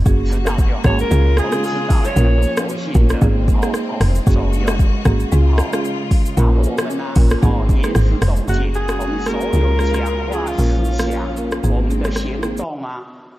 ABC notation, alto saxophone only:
X:1
M:4/4
L:1/16
Q:"Swing 16ths" 1/4=114
K:Db
V:1 name="Alto saxophone"
z6 d B3 A2 A3 d- | d3 z12 z | z16 | z16 |
G2 A4 B8 A F- | F6- F z8 z |]